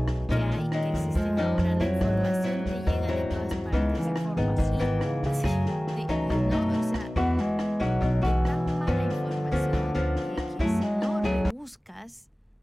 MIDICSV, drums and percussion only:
0, 0, Header, 1, 2, 480
1, 0, Start_track
1, 0, Tempo, 429492
1, 321, Time_signature, 4, 2, 24, 8
1, 12858, End_track
2, 0, Start_track
2, 0, Title_t, "Drums"
2, 84, Note_on_c, 9, 36, 23
2, 85, Note_on_c, 9, 37, 59
2, 85, Note_on_c, 9, 38, 23
2, 195, Note_off_c, 9, 36, 0
2, 196, Note_off_c, 9, 37, 0
2, 196, Note_off_c, 9, 38, 0
2, 322, Note_on_c, 9, 38, 23
2, 323, Note_on_c, 9, 36, 55
2, 434, Note_off_c, 9, 38, 0
2, 435, Note_off_c, 9, 36, 0
2, 568, Note_on_c, 9, 38, 21
2, 680, Note_off_c, 9, 38, 0
2, 803, Note_on_c, 9, 37, 54
2, 803, Note_on_c, 9, 38, 23
2, 915, Note_off_c, 9, 37, 0
2, 915, Note_off_c, 9, 38, 0
2, 1047, Note_on_c, 9, 36, 22
2, 1051, Note_on_c, 9, 38, 22
2, 1158, Note_off_c, 9, 36, 0
2, 1162, Note_off_c, 9, 38, 0
2, 1288, Note_on_c, 9, 36, 53
2, 1294, Note_on_c, 9, 38, 22
2, 1400, Note_off_c, 9, 36, 0
2, 1406, Note_off_c, 9, 38, 0
2, 1533, Note_on_c, 9, 38, 22
2, 1645, Note_off_c, 9, 38, 0
2, 1767, Note_on_c, 9, 37, 49
2, 1767, Note_on_c, 9, 38, 22
2, 1878, Note_off_c, 9, 37, 0
2, 1878, Note_off_c, 9, 38, 0
2, 2009, Note_on_c, 9, 36, 22
2, 2012, Note_on_c, 9, 38, 24
2, 2121, Note_off_c, 9, 36, 0
2, 2124, Note_off_c, 9, 38, 0
2, 2247, Note_on_c, 9, 37, 59
2, 2247, Note_on_c, 9, 38, 24
2, 2248, Note_on_c, 9, 36, 56
2, 2359, Note_off_c, 9, 36, 0
2, 2359, Note_off_c, 9, 37, 0
2, 2359, Note_off_c, 9, 38, 0
2, 2495, Note_on_c, 9, 38, 22
2, 2607, Note_off_c, 9, 38, 0
2, 2734, Note_on_c, 9, 38, 24
2, 2846, Note_off_c, 9, 38, 0
2, 2968, Note_on_c, 9, 36, 21
2, 2970, Note_on_c, 9, 38, 22
2, 3080, Note_off_c, 9, 36, 0
2, 3082, Note_off_c, 9, 38, 0
2, 3207, Note_on_c, 9, 36, 48
2, 3209, Note_on_c, 9, 37, 50
2, 3209, Note_on_c, 9, 38, 20
2, 3319, Note_off_c, 9, 36, 0
2, 3320, Note_off_c, 9, 37, 0
2, 3320, Note_off_c, 9, 38, 0
2, 3446, Note_on_c, 9, 38, 20
2, 3557, Note_off_c, 9, 38, 0
2, 3685, Note_on_c, 9, 38, 21
2, 3797, Note_off_c, 9, 38, 0
2, 3925, Note_on_c, 9, 36, 24
2, 3925, Note_on_c, 9, 37, 59
2, 3925, Note_on_c, 9, 38, 22
2, 4037, Note_off_c, 9, 36, 0
2, 4037, Note_off_c, 9, 37, 0
2, 4037, Note_off_c, 9, 38, 0
2, 4162, Note_on_c, 9, 38, 22
2, 4163, Note_on_c, 9, 36, 54
2, 4273, Note_off_c, 9, 38, 0
2, 4275, Note_off_c, 9, 36, 0
2, 4403, Note_on_c, 9, 38, 22
2, 4514, Note_off_c, 9, 38, 0
2, 4645, Note_on_c, 9, 37, 56
2, 4645, Note_on_c, 9, 38, 23
2, 4757, Note_off_c, 9, 37, 0
2, 4757, Note_off_c, 9, 38, 0
2, 4881, Note_on_c, 9, 38, 21
2, 4883, Note_on_c, 9, 36, 23
2, 4993, Note_off_c, 9, 38, 0
2, 4995, Note_off_c, 9, 36, 0
2, 5122, Note_on_c, 9, 38, 22
2, 5123, Note_on_c, 9, 36, 55
2, 5233, Note_off_c, 9, 38, 0
2, 5235, Note_off_c, 9, 36, 0
2, 5362, Note_on_c, 9, 38, 24
2, 5474, Note_off_c, 9, 38, 0
2, 5600, Note_on_c, 9, 37, 55
2, 5600, Note_on_c, 9, 38, 21
2, 5712, Note_off_c, 9, 37, 0
2, 5712, Note_off_c, 9, 38, 0
2, 5841, Note_on_c, 9, 36, 25
2, 5844, Note_on_c, 9, 38, 25
2, 5953, Note_off_c, 9, 36, 0
2, 5956, Note_off_c, 9, 38, 0
2, 6079, Note_on_c, 9, 37, 59
2, 6079, Note_on_c, 9, 38, 22
2, 6080, Note_on_c, 9, 36, 61
2, 6190, Note_off_c, 9, 37, 0
2, 6190, Note_off_c, 9, 38, 0
2, 6192, Note_off_c, 9, 36, 0
2, 6323, Note_on_c, 9, 38, 21
2, 6435, Note_off_c, 9, 38, 0
2, 6564, Note_on_c, 9, 38, 26
2, 6675, Note_off_c, 9, 38, 0
2, 6802, Note_on_c, 9, 36, 24
2, 6805, Note_on_c, 9, 38, 22
2, 6914, Note_off_c, 9, 36, 0
2, 6917, Note_off_c, 9, 38, 0
2, 7042, Note_on_c, 9, 36, 47
2, 7045, Note_on_c, 9, 37, 53
2, 7045, Note_on_c, 9, 38, 22
2, 7154, Note_off_c, 9, 36, 0
2, 7157, Note_off_c, 9, 37, 0
2, 7157, Note_off_c, 9, 38, 0
2, 7284, Note_on_c, 9, 38, 23
2, 7396, Note_off_c, 9, 38, 0
2, 7521, Note_on_c, 9, 38, 22
2, 7633, Note_off_c, 9, 38, 0
2, 7759, Note_on_c, 9, 36, 25
2, 7759, Note_on_c, 9, 37, 62
2, 7759, Note_on_c, 9, 38, 24
2, 7870, Note_off_c, 9, 37, 0
2, 7870, Note_off_c, 9, 38, 0
2, 7871, Note_off_c, 9, 36, 0
2, 8001, Note_on_c, 9, 36, 60
2, 8002, Note_on_c, 9, 38, 22
2, 8113, Note_off_c, 9, 36, 0
2, 8114, Note_off_c, 9, 38, 0
2, 8243, Note_on_c, 9, 38, 22
2, 8355, Note_off_c, 9, 38, 0
2, 8482, Note_on_c, 9, 37, 58
2, 8482, Note_on_c, 9, 38, 26
2, 8594, Note_off_c, 9, 37, 0
2, 8594, Note_off_c, 9, 38, 0
2, 8724, Note_on_c, 9, 36, 23
2, 8730, Note_on_c, 9, 38, 22
2, 8835, Note_off_c, 9, 36, 0
2, 8841, Note_off_c, 9, 38, 0
2, 8958, Note_on_c, 9, 38, 21
2, 8962, Note_on_c, 9, 36, 52
2, 9070, Note_off_c, 9, 38, 0
2, 9073, Note_off_c, 9, 36, 0
2, 9206, Note_on_c, 9, 38, 23
2, 9318, Note_off_c, 9, 38, 0
2, 9445, Note_on_c, 9, 37, 53
2, 9445, Note_on_c, 9, 38, 19
2, 9557, Note_off_c, 9, 37, 0
2, 9557, Note_off_c, 9, 38, 0
2, 9683, Note_on_c, 9, 36, 25
2, 9685, Note_on_c, 9, 38, 25
2, 9795, Note_off_c, 9, 36, 0
2, 9797, Note_off_c, 9, 38, 0
2, 9922, Note_on_c, 9, 36, 58
2, 9922, Note_on_c, 9, 37, 60
2, 9922, Note_on_c, 9, 38, 25
2, 10034, Note_off_c, 9, 36, 0
2, 10034, Note_off_c, 9, 37, 0
2, 10034, Note_off_c, 9, 38, 0
2, 10165, Note_on_c, 9, 38, 24
2, 10276, Note_off_c, 9, 38, 0
2, 10397, Note_on_c, 9, 38, 24
2, 10509, Note_off_c, 9, 38, 0
2, 10638, Note_on_c, 9, 38, 24
2, 10639, Note_on_c, 9, 36, 20
2, 10749, Note_off_c, 9, 38, 0
2, 10751, Note_off_c, 9, 36, 0
2, 10875, Note_on_c, 9, 37, 53
2, 10875, Note_on_c, 9, 38, 19
2, 10878, Note_on_c, 9, 36, 52
2, 10987, Note_off_c, 9, 37, 0
2, 10987, Note_off_c, 9, 38, 0
2, 10990, Note_off_c, 9, 36, 0
2, 11114, Note_on_c, 9, 38, 22
2, 11226, Note_off_c, 9, 38, 0
2, 11353, Note_on_c, 9, 38, 22
2, 11465, Note_off_c, 9, 38, 0
2, 11596, Note_on_c, 9, 37, 60
2, 11596, Note_on_c, 9, 38, 27
2, 11597, Note_on_c, 9, 36, 26
2, 11708, Note_off_c, 9, 37, 0
2, 11708, Note_off_c, 9, 38, 0
2, 11709, Note_off_c, 9, 36, 0
2, 11838, Note_on_c, 9, 38, 23
2, 11839, Note_on_c, 9, 36, 52
2, 11949, Note_off_c, 9, 38, 0
2, 11951, Note_off_c, 9, 36, 0
2, 12075, Note_on_c, 9, 38, 23
2, 12187, Note_off_c, 9, 38, 0
2, 12315, Note_on_c, 9, 37, 59
2, 12315, Note_on_c, 9, 38, 23
2, 12427, Note_off_c, 9, 37, 0
2, 12427, Note_off_c, 9, 38, 0
2, 12557, Note_on_c, 9, 36, 23
2, 12558, Note_on_c, 9, 38, 23
2, 12669, Note_off_c, 9, 36, 0
2, 12670, Note_off_c, 9, 38, 0
2, 12791, Note_on_c, 9, 38, 23
2, 12795, Note_on_c, 9, 36, 53
2, 12858, Note_off_c, 9, 36, 0
2, 12858, Note_off_c, 9, 38, 0
2, 12858, End_track
0, 0, End_of_file